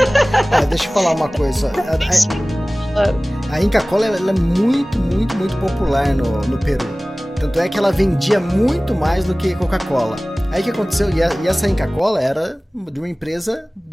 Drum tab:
HH |xxxxxxxxxxxxxxo-|xxxxxxxxxxxxxxx-|xxxxxxxxxxx-xxx-|xxxxxxxxxxxxxxx-|
CP |----x-------x---|----x-------x---|----x-------x---|----x-------x---|
SD |---------r------|---------r------|---------r------|---------r------|
BD |---o---oo-o-----|o--o---o--oo----|o--o---o--o-----|o--o---o--oo--o-|